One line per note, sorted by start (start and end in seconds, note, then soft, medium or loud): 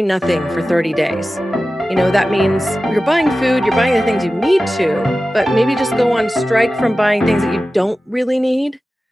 0.22 0.59 F2 medium
0.22 0.48 F4 medium
0.22 0.49 D5 medium
0.49 0.90 F4 soft
0.49 0.93 C5 soft
0.66 0.90 F3 soft
0.66 0.90 A3 soft
0.66 0.90 C4 soft
0.93 1.09 F4 soft
0.93 1.09 D5 medium
1.09 1.47 G2 medium
1.09 1.36 E4 medium
1.09 1.37 C5 medium
1.37 1.53 F4 medium
1.37 1.53 D5 medium
1.53 1.78 E3 soft
1.53 1.78 A#3 soft
1.53 1.78 C4 soft
1.53 1.79 G4 medium
1.53 1.80 E5 medium
1.80 1.96 A4 medium
1.80 1.96 F5 medium
1.96 2.32 C2 medium
1.96 2.31 C3 medium
1.96 2.23 A#4 medium
1.96 2.24 G5 medium
2.24 2.39 F4 soft
2.24 2.40 D5 medium
2.39 2.75 G1 medium
2.39 2.75 G2 medium
2.39 2.66 G4 medium
2.39 2.67 E5 medium
2.67 2.83 A4 medium
2.67 2.84 F5 medium
2.83 3.09 E3 soft
2.83 3.08 A#3 soft
2.83 3.08 D4 soft
2.83 3.18 A#4 medium
2.83 3.20 G5 medium
3.20 3.28 A5 medium
3.26 3.62 C2 medium
3.26 3.62 C3 medium
3.26 3.60 A#4 medium
3.26 3.63 G5 medium
3.63 3.71 A#5 medium
3.72 4.09 F2 medium
3.72 3.98 C5 medium
3.72 3.99 G5 loud
3.99 4.41 A4 soft
3.99 4.43 F5 medium
4.15 4.39 F3 soft
4.15 4.40 A3 medium
4.15 4.40 C4 soft
4.42 4.59 A#4 medium
4.42 4.59 G5 medium
4.60 4.97 G2 medium
4.60 4.93 B4 medium
4.60 4.95 F5 medium
4.95 5.03 D5 medium
5.05 5.29 D3 medium
5.05 5.29 G3 medium
5.05 5.29 B3 medium
5.05 5.38 B4 medium
5.05 5.39 F5 medium
5.40 5.47 G5 medium
5.46 5.84 C3 medium
5.46 5.75 C5 medium
5.46 5.76 A5 loud
5.77 5.91 A#4 medium
5.77 5.91 G5 medium
5.92 6.15 F3 soft
5.92 6.16 A3 medium
5.92 6.16 C4 medium
5.92 6.17 A4 medium
5.92 6.16 F5 medium
6.18 6.34 A4 medium
6.18 6.34 F5 medium
6.36 6.72 C3 medium
6.36 6.61 G4 medium
6.36 6.63 E5 medium
6.62 6.78 A4 medium
6.62 6.78 F5 medium
6.78 7.03 E3 soft
6.78 7.03 A#3 soft
6.78 7.03 C4 soft
6.78 7.19 A#4 medium
6.78 7.22 G5 medium
7.21 7.50 F2 loud
7.21 7.50 C3 medium
7.21 7.50 A3 medium
7.21 7.50 C4 medium
7.21 7.50 F4 medium
7.21 7.50 A4 medium
7.21 7.50 A5 medium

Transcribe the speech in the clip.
nothing for 30 days you know, that means you're buying food, you're buying the things you need to, but maybe just go on strike from buying things that you don't really need.